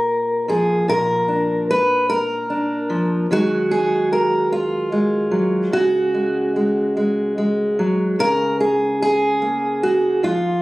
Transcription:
0, 0, Header, 1, 2, 480
1, 0, Start_track
1, 0, Key_signature, -5, "major"
1, 0, Tempo, 807537
1, 525, Time_signature, 6, 3, 24, 8
1, 3405, Tempo, 818554
1, 6270, End_track
2, 0, Start_track
2, 0, Title_t, "Steel-string acoustic guitar"
2, 0, Program_c, 0, 25
2, 0, Note_on_c, 0, 46, 68
2, 0, Note_on_c, 0, 58, 41
2, 0, Note_on_c, 0, 70, 85
2, 286, Note_off_c, 0, 70, 0
2, 287, Note_on_c, 0, 53, 56
2, 294, Note_on_c, 0, 68, 82
2, 517, Note_off_c, 0, 46, 0
2, 524, Note_on_c, 0, 46, 72
2, 529, Note_off_c, 0, 68, 0
2, 532, Note_on_c, 0, 70, 111
2, 762, Note_on_c, 0, 62, 39
2, 1008, Note_off_c, 0, 70, 0
2, 1014, Note_on_c, 0, 71, 100
2, 1032, Note_off_c, 0, 53, 0
2, 1032, Note_off_c, 0, 58, 0
2, 1243, Note_off_c, 0, 71, 0
2, 1245, Note_on_c, 0, 70, 99
2, 1478, Note_off_c, 0, 62, 0
2, 1486, Note_on_c, 0, 62, 45
2, 1722, Note_on_c, 0, 53, 63
2, 1934, Note_off_c, 0, 53, 0
2, 1936, Note_off_c, 0, 46, 0
2, 1936, Note_off_c, 0, 62, 0
2, 1965, Note_off_c, 0, 70, 0
2, 1966, Note_on_c, 0, 51, 66
2, 1970, Note_on_c, 0, 54, 49
2, 1975, Note_on_c, 0, 56, 47
2, 1978, Note_on_c, 0, 66, 106
2, 2207, Note_on_c, 0, 68, 89
2, 2445, Note_off_c, 0, 68, 0
2, 2452, Note_on_c, 0, 70, 91
2, 2687, Note_off_c, 0, 70, 0
2, 2688, Note_off_c, 0, 66, 0
2, 2689, Note_on_c, 0, 65, 71
2, 2919, Note_off_c, 0, 56, 0
2, 2926, Note_on_c, 0, 56, 46
2, 3152, Note_off_c, 0, 54, 0
2, 3159, Note_on_c, 0, 54, 59
2, 3374, Note_off_c, 0, 54, 0
2, 3376, Note_off_c, 0, 51, 0
2, 3403, Note_on_c, 0, 49, 70
2, 3408, Note_off_c, 0, 65, 0
2, 3408, Note_on_c, 0, 66, 101
2, 3642, Note_off_c, 0, 56, 0
2, 3649, Note_on_c, 0, 56, 39
2, 3886, Note_off_c, 0, 56, 0
2, 3893, Note_on_c, 0, 56, 37
2, 4125, Note_off_c, 0, 56, 0
2, 4132, Note_on_c, 0, 56, 42
2, 4365, Note_off_c, 0, 56, 0
2, 4373, Note_on_c, 0, 56, 44
2, 4611, Note_off_c, 0, 49, 0
2, 4614, Note_on_c, 0, 54, 59
2, 4825, Note_off_c, 0, 54, 0
2, 4850, Note_on_c, 0, 49, 65
2, 4854, Note_off_c, 0, 66, 0
2, 4854, Note_on_c, 0, 70, 112
2, 5089, Note_off_c, 0, 70, 0
2, 5091, Note_on_c, 0, 68, 84
2, 5332, Note_off_c, 0, 68, 0
2, 5338, Note_on_c, 0, 68, 93
2, 5566, Note_off_c, 0, 56, 0
2, 5569, Note_on_c, 0, 58, 42
2, 5812, Note_on_c, 0, 66, 89
2, 6045, Note_off_c, 0, 49, 0
2, 6045, Note_on_c, 0, 53, 63
2, 6048, Note_off_c, 0, 66, 0
2, 6048, Note_off_c, 0, 68, 0
2, 6051, Note_on_c, 0, 65, 89
2, 6254, Note_off_c, 0, 58, 0
2, 6255, Note_off_c, 0, 53, 0
2, 6270, Note_off_c, 0, 65, 0
2, 6270, End_track
0, 0, End_of_file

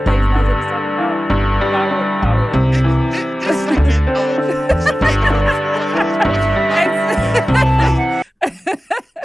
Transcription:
0, 0, Header, 1, 4, 480
1, 0, Start_track
1, 0, Tempo, 618557
1, 43, Time_signature, 4, 2, 24, 8
1, 6382, End_track
2, 0, Start_track
2, 0, Title_t, "Flute"
2, 0, Program_c, 0, 73
2, 4128, Note_on_c, 0, 74, 80
2, 4577, Note_off_c, 0, 74, 0
2, 4613, Note_on_c, 0, 76, 100
2, 5777, Note_off_c, 0, 76, 0
2, 5826, Note_on_c, 0, 81, 108
2, 6179, Note_off_c, 0, 81, 0
2, 6187, Note_on_c, 0, 78, 89
2, 6382, Note_off_c, 0, 78, 0
2, 6382, End_track
3, 0, Start_track
3, 0, Title_t, "Upright piano"
3, 0, Program_c, 1, 0
3, 0, Control_c, 1, 64, 127
3, 53, Control_c, 1, 64, 0
3, 55, Note_on_c, 1, 43, 94
3, 193, Control_c, 1, 64, 127
3, 275, Note_on_c, 1, 50, 83
3, 763, Note_on_c, 1, 52, 74
3, 997, Note_off_c, 1, 43, 0
3, 1008, Note_on_c, 1, 43, 98
3, 1250, Note_on_c, 1, 55, 87
3, 1468, Note_off_c, 1, 43, 0
3, 1479, Note_on_c, 1, 43, 76
3, 1959, Note_off_c, 1, 50, 0
3, 1961, Note_off_c, 1, 43, 0
3, 1964, Note_off_c, 1, 52, 0
3, 1966, Note_on_c, 1, 48, 99
3, 1967, Note_off_c, 1, 55, 0
3, 1971, Control_c, 1, 64, 0
3, 2114, Control_c, 1, 64, 127
3, 2206, Note_on_c, 1, 52, 81
3, 2684, Note_on_c, 1, 55, 79
3, 2923, Note_on_c, 1, 50, 87
3, 2924, Note_off_c, 1, 55, 0
3, 2925, Note_off_c, 1, 48, 0
3, 2925, Note_off_c, 1, 52, 0
3, 2935, Control_c, 1, 64, 0
3, 3074, Control_c, 1, 64, 127
3, 3158, Note_on_c, 1, 60, 80
3, 3386, Note_off_c, 1, 50, 0
3, 3398, Note_on_c, 1, 50, 75
3, 3881, Note_off_c, 1, 50, 0
3, 3881, Note_off_c, 1, 60, 0
3, 3893, Control_c, 1, 64, 0
3, 3896, Note_on_c, 1, 43, 98
3, 4028, Control_c, 1, 64, 127
3, 4115, Note_on_c, 1, 50, 77
3, 4603, Note_on_c, 1, 52, 74
3, 4837, Note_off_c, 1, 43, 0
3, 4849, Note_on_c, 1, 43, 94
3, 5090, Note_on_c, 1, 55, 81
3, 5308, Note_off_c, 1, 43, 0
3, 5320, Note_on_c, 1, 43, 80
3, 5799, Note_off_c, 1, 50, 0
3, 5802, Note_off_c, 1, 43, 0
3, 5803, Note_off_c, 1, 52, 0
3, 5806, Note_on_c, 1, 48, 96
3, 5807, Note_off_c, 1, 55, 0
3, 5812, Control_c, 1, 64, 0
3, 5950, Control_c, 1, 64, 127
3, 6046, Note_on_c, 1, 52, 84
3, 6382, Note_off_c, 1, 48, 0
3, 6382, Note_off_c, 1, 52, 0
3, 6382, End_track
4, 0, Start_track
4, 0, Title_t, "Upright bass"
4, 0, Program_c, 2, 32
4, 46, Note_on_c, 2, 31, 105
4, 386, Note_off_c, 2, 31, 0
4, 1007, Note_on_c, 2, 31, 93
4, 1217, Note_off_c, 2, 31, 0
4, 1726, Note_on_c, 2, 33, 91
4, 1855, Note_off_c, 2, 33, 0
4, 1967, Note_on_c, 2, 36, 106
4, 2306, Note_off_c, 2, 36, 0
4, 2928, Note_on_c, 2, 38, 104
4, 3138, Note_off_c, 2, 38, 0
4, 3649, Note_on_c, 2, 40, 99
4, 3776, Note_off_c, 2, 40, 0
4, 3888, Note_on_c, 2, 31, 105
4, 4227, Note_off_c, 2, 31, 0
4, 4848, Note_on_c, 2, 31, 92
4, 5058, Note_off_c, 2, 31, 0
4, 5567, Note_on_c, 2, 33, 89
4, 5695, Note_off_c, 2, 33, 0
4, 5806, Note_on_c, 2, 36, 105
4, 6146, Note_off_c, 2, 36, 0
4, 6382, End_track
0, 0, End_of_file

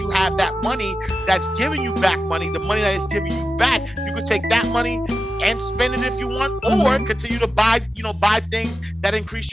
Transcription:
0, 0, Header, 1, 4, 480
1, 0, Start_track
1, 0, Tempo, 668151
1, 1887, Time_signature, 4, 2, 24, 8
1, 6818, End_track
2, 0, Start_track
2, 0, Title_t, "Tonewheel organ"
2, 0, Program_c, 0, 16
2, 0, Note_on_c, 0, 67, 91
2, 311, Note_on_c, 0, 69, 92
2, 321, Note_off_c, 0, 67, 0
2, 757, Note_off_c, 0, 69, 0
2, 791, Note_on_c, 0, 69, 92
2, 1236, Note_off_c, 0, 69, 0
2, 1277, Note_on_c, 0, 67, 90
2, 1746, Note_off_c, 0, 67, 0
2, 1755, Note_on_c, 0, 67, 87
2, 2197, Note_off_c, 0, 67, 0
2, 2234, Note_on_c, 0, 64, 75
2, 2701, Note_on_c, 0, 61, 71
2, 2720, Note_off_c, 0, 64, 0
2, 2767, Note_off_c, 0, 61, 0
2, 2853, Note_on_c, 0, 61, 81
2, 3157, Note_off_c, 0, 61, 0
2, 3188, Note_on_c, 0, 64, 97
2, 3633, Note_off_c, 0, 64, 0
2, 3673, Note_on_c, 0, 67, 80
2, 4730, Note_off_c, 0, 67, 0
2, 4760, Note_on_c, 0, 69, 68
2, 4829, Note_off_c, 0, 69, 0
2, 4830, Note_on_c, 0, 67, 66
2, 4917, Note_off_c, 0, 67, 0
2, 4923, Note_on_c, 0, 64, 65
2, 5009, Note_off_c, 0, 64, 0
2, 5021, Note_on_c, 0, 67, 67
2, 5104, Note_off_c, 0, 67, 0
2, 6818, End_track
3, 0, Start_track
3, 0, Title_t, "Tonewheel organ"
3, 0, Program_c, 1, 16
3, 0, Note_on_c, 1, 33, 72
3, 0, Note_on_c, 1, 40, 66
3, 300, Note_off_c, 1, 40, 0
3, 896, Note_off_c, 1, 33, 0
3, 925, Note_on_c, 1, 40, 72
3, 1856, Note_off_c, 1, 40, 0
3, 1885, Note_on_c, 1, 37, 78
3, 2667, Note_off_c, 1, 37, 0
3, 2692, Note_on_c, 1, 32, 66
3, 2833, Note_off_c, 1, 32, 0
3, 2844, Note_on_c, 1, 40, 68
3, 3296, Note_off_c, 1, 40, 0
3, 3322, Note_on_c, 1, 32, 73
3, 3775, Note_off_c, 1, 32, 0
3, 3800, Note_on_c, 1, 33, 78
3, 4733, Note_off_c, 1, 33, 0
3, 4761, Note_on_c, 1, 37, 74
3, 5214, Note_off_c, 1, 37, 0
3, 5242, Note_on_c, 1, 35, 74
3, 5695, Note_off_c, 1, 35, 0
3, 5726, Note_on_c, 1, 40, 74
3, 6657, Note_off_c, 1, 40, 0
3, 6690, Note_on_c, 1, 37, 68
3, 6818, Note_off_c, 1, 37, 0
3, 6818, End_track
4, 0, Start_track
4, 0, Title_t, "Drums"
4, 451, Note_on_c, 9, 38, 60
4, 452, Note_on_c, 9, 42, 46
4, 522, Note_off_c, 9, 38, 0
4, 524, Note_off_c, 9, 42, 0
4, 779, Note_on_c, 9, 36, 66
4, 781, Note_on_c, 9, 51, 62
4, 851, Note_off_c, 9, 36, 0
4, 852, Note_off_c, 9, 51, 0
4, 1408, Note_on_c, 9, 38, 63
4, 1409, Note_on_c, 9, 42, 50
4, 1480, Note_off_c, 9, 38, 0
4, 1481, Note_off_c, 9, 42, 0
4, 1890, Note_on_c, 9, 46, 41
4, 1961, Note_off_c, 9, 46, 0
4, 2369, Note_on_c, 9, 38, 53
4, 2370, Note_on_c, 9, 42, 46
4, 2441, Note_off_c, 9, 38, 0
4, 2442, Note_off_c, 9, 42, 0
4, 2847, Note_on_c, 9, 46, 38
4, 2919, Note_off_c, 9, 46, 0
4, 3327, Note_on_c, 9, 38, 66
4, 3328, Note_on_c, 9, 42, 48
4, 3399, Note_off_c, 9, 38, 0
4, 3400, Note_off_c, 9, 42, 0
4, 3656, Note_on_c, 9, 38, 69
4, 3657, Note_on_c, 9, 51, 62
4, 3727, Note_off_c, 9, 38, 0
4, 3729, Note_off_c, 9, 51, 0
4, 4135, Note_on_c, 9, 36, 43
4, 4207, Note_off_c, 9, 36, 0
4, 4285, Note_on_c, 9, 38, 60
4, 4287, Note_on_c, 9, 42, 43
4, 4357, Note_off_c, 9, 38, 0
4, 4358, Note_off_c, 9, 42, 0
4, 4764, Note_on_c, 9, 46, 39
4, 4836, Note_off_c, 9, 46, 0
4, 5245, Note_on_c, 9, 38, 63
4, 5246, Note_on_c, 9, 42, 47
4, 5316, Note_off_c, 9, 38, 0
4, 5318, Note_off_c, 9, 42, 0
4, 5728, Note_on_c, 9, 46, 43
4, 5800, Note_off_c, 9, 46, 0
4, 6207, Note_on_c, 9, 38, 56
4, 6209, Note_on_c, 9, 42, 46
4, 6279, Note_off_c, 9, 38, 0
4, 6281, Note_off_c, 9, 42, 0
4, 6540, Note_on_c, 9, 46, 31
4, 6612, Note_off_c, 9, 46, 0
4, 6818, End_track
0, 0, End_of_file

